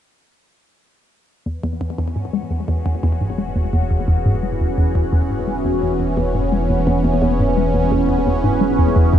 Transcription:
1.46 9.19 E1 medium
1.46 1.59 E2 medium
1.46 9.19 E3 medium
1.46 9.19 B3 medium
1.46 9.19 B4 medium
1.62 1.80 E2 medium
1.62 9.19 B3 medium
1.78 1.94 E2 medium
1.78 9.19 C#4 medium
1.98 2.15 E2 medium
1.98 8.82 F#4 medium
2.16 2.32 G#2 medium
2.33 2.50 G#3 medium
2.51 2.63 E2 medium
2.51 9.19 G#4 medium
2.68 2.85 E2 medium
2.86 2.98 E2 medium
3.03 3.20 E2 medium
3.21 3.37 G#2 medium
3.38 3.55 G#3 medium
3.56 3.68 E2 medium
3.73 3.90 E2 medium
3.91 4.03 E2 medium
4.08 4.24 E2 medium
4.25 4.42 G#2 medium
4.43 4.59 G#3 medium
4.60 4.73 E2 medium
4.78 4.94 E2 medium
4.95 5.08 E2 medium
5.13 5.29 E2 medium
5.30 5.47 G#2 medium
5.48 5.64 G#3 medium
5.65 5.77 E2 medium
5.82 5.99 E2 medium
6.00 6.12 E2 medium
6.17 6.34 E2 medium
6.35 6.51 G#2 medium
6.52 6.69 G#3 medium
6.70 6.82 E2 medium
6.87 7.03 E2 medium
7.04 7.17 E2 medium
7.22 7.38 E2 loud
7.39 7.56 G#2 medium
7.57 7.73 G#3 medium
7.74 7.87 E2 medium
7.92 8.08 E2 medium
8.09 8.21 E2 medium
8.26 8.43 E2 medium
8.44 8.60 G#2 medium
8.61 8.78 G#3 medium
8.61 9.19 E4 medium
8.79 8.91 E2 medium
8.96 9.12 E2 medium
9.13 9.19 E2 medium

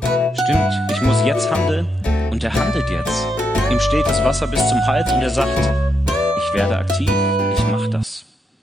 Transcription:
0.02 0.51 B2 medium
0.02 0.25 B2 medium
0.02 0.25 E3 medium
0.02 0.25 A3 medium
0.02 0.25 E4 medium
0.02 0.26 F#4 medium
0.02 0.14 B4 medium
0.38 0.88 F#5 medium
0.52 1.02 G2 medium
0.52 0.65 B2 medium
0.52 0.65 E3 medium
0.52 0.65 A3 medium
0.52 0.65 E4 medium
0.52 0.65 F#4 loud
0.89 1.35 E5 medium
1.03 1.53 A2 medium
1.03 1.26 B2 medium
1.03 1.26 E3 medium
1.03 1.26 A3 medium
1.03 1.26 E4 medium
1.03 1.26 F#4 medium
1.35 1.54 A3 soft
1.35 1.54 E4 medium
1.35 1.53 F#4 medium
1.35 1.52 D5 medium
1.54 2.03 F#2 medium
1.54 1.66 B2 medium
1.54 1.66 E3 medium
1.54 1.66 A3 medium
1.54 1.66 E4 medium
1.54 1.67 F#4 loud
2.04 2.53 D2 medium
2.04 2.26 D3 medium
2.04 2.27 A3 medium
2.04 2.27 C4 medium
2.04 2.27 F#4 medium
2.04 2.27 A4 medium
2.54 3.03 B1 medium
2.54 2.66 D3 medium
2.54 2.66 A3 medium
2.54 2.67 C4 medium
2.54 2.67 F#4 medium
2.54 2.67 A4 medium
2.54 3.07 D5 medium
3.05 3.54 A1 medium
3.05 3.27 D3 medium
3.05 3.27 A3 medium
3.05 3.28 C4 medium
3.05 3.28 F#4 medium
3.05 3.28 A4 medium
3.05 3.36 C5 medium
3.37 3.54 C4 soft
3.37 3.55 F#4 soft
3.37 3.54 A4 medium
3.37 3.57 A4 medium
3.55 4.04 G1 medium
3.55 3.67 D3 medium
3.55 3.67 A3 loud
3.55 3.67 C4 medium
3.55 3.67 F#4 medium
3.55 3.67 A4 loud
3.55 4.08 D5 medium
4.05 4.54 F#1 medium
4.05 4.27 C#3 medium
4.05 4.27 E3 medium
4.05 4.27 A3 medium
4.05 4.28 C#4 medium
4.05 4.28 F#4 medium
4.05 4.54 E5 loud
4.55 5.04 A1 medium
4.55 4.67 C#3 medium
4.55 4.67 E3 medium
4.55 4.67 A3 medium
4.55 4.68 C#4 loud
4.55 4.68 F#4 medium
4.60 5.07 F#5 loud
5.05 5.54 B1 medium
5.05 5.28 C#3 medium
5.05 5.28 E3 medium
5.05 5.28 A3 medium
5.05 5.28 C#4 medium
5.05 5.29 F#4 medium
5.05 5.17 F#5 loud
5.38 5.55 A3 soft
5.38 5.56 C#4 soft
5.38 5.55 F#4 medium
5.38 5.87 C#5 medium
5.56 6.05 C#2 loud
5.56 5.68 C#3 medium
5.56 5.68 E3 medium
5.56 5.68 A3 medium
5.56 5.68 C#4 medium
5.56 5.69 F#4 medium
6.06 6.55 E2 medium
6.06 6.29 E3 medium
6.06 6.29 B3 medium
6.06 6.29 D4 medium
6.06 6.29 G4 medium
6.06 6.54 D5 loud
6.56 7.05 F#2 medium
6.56 6.68 E3 medium
6.56 6.69 B3 medium
6.56 6.69 D4 medium
6.56 6.69 G4 medium
6.90 6.95 E5 loud
7.06 7.55 G2 medium
7.06 7.29 E3 medium
7.06 7.29 B3 medium
7.06 7.29 D4 medium
7.06 7.29 G4 medium
7.06 7.86 B4 medium
7.39 7.56 B3 soft
7.39 7.56 D4 medium
7.39 7.56 G4 medium
7.57 8.03 A2 loud
7.57 7.68 E3 medium
7.57 7.69 B3 medium
7.57 7.69 D4 medium
7.57 7.69 G4 medium

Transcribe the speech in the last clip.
stimmt, ich muss jetzt handeln. Und er handelt jetzt. Ihm steht das Wasser bis zum Hals und er sagt, ich werde aktiv, ich mache das.